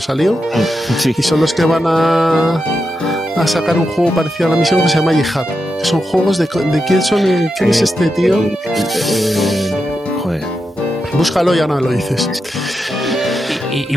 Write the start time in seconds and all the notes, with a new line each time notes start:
0.17 A#2 D3 F3 A#3 D4 G4
0.42 A#4
0.53 D3 F3 A#3 D4 G4 D5
0.76 A#4
0.88 D3 F3 A#3 D4 G4 A#4
1.13 A#4
1.24 F2 D3 F3 A#3 D4 G4
1.59 D3 F3 A#3 D4 G4
1.95 D3 F3 A#3 D4 G4 D5
2.29 G2 D3 F3 A#3 D4 G4 F5
2.57 G5
2.65 F2 D3 F3 A#3 D4 G4
3.00 G2 D3 F3 A#3 D4 G4
3.05 G5
3.27 F5
3.35 G#2 D#3 F#3 C4 D#4 G#4
3.41 D#5
3.70 D#3 F#3 C4 D#4 G#4
3.74 C5
4.04 D#3 F#3 C4 D#4 G#4 D5
4.09 D#5
4.41 A#2 D3 F3 A#3 D4 A4
4.45 F5
4.67 G5
4.77 D3 F3 A#3 D4 A4
5.12 D3 F3 A#3 D4 A4 G5
5.37 F5
5.47 G2 D3 F3 B3 D4 G4 D5
5.82 D3 F3 B3 D4 G4 B4
6.17 D3 F3 B3 D4 G4
6.22 D5
6.53 C3 G3 A#3 D#4 G4
6.58 F5
6.78 G5
6.89 C3 G3 A#3 D#4 G4
7.26 C3 G3 A#3 D#4 G4 G5
7.47 F5
7.59 F2 F3 C4 D#4 A4 D#5
7.96 F3 C4 D#4 A4 C5
8.32 F3 C4 D#4 A4 D5
8.65 A#2 D3 F3 A#3 D4 G4 F5
8.90 G5
9.00 A#2 D3 F3 A#3 D4 G4 D5
9.35 C3 D3 F3 A#3 D4 G4
9.71 D3 A3 C4 F#4 A4
10.05 D3 A3 C4 F#4 A4
10.41 F2 F3 C4 D#4 A4
10.76 A#2 D3 F3 A#3 D4 G4 C5
11.01 A#4
11.11 D#2 D3 F3 A#3 D4 G4
11.46 F2 D3 F3 A#3 D4 G4
11.82 G2 D3 F3 B3 D4 G4
12.18 D3 F3 B3 D4 G4
12.54 D3 F3 B3 D4 G4
12.88 C3 G3 A#3 D#4 G4 D#5
13.13 D5
13.24 C3 G3 A#3 D#4 G4
13.60 C3 G3 A#3 D#4 G4 C5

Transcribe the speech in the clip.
salió. Sí. Y son los que van a, a sacar un juego parecido a la misión que se llama Jihad. Que son juegos de, de quién son, eh, quién es Eh, este tío. eh, eh, eh, joder. Búscalo y ahora lo dices. Y, y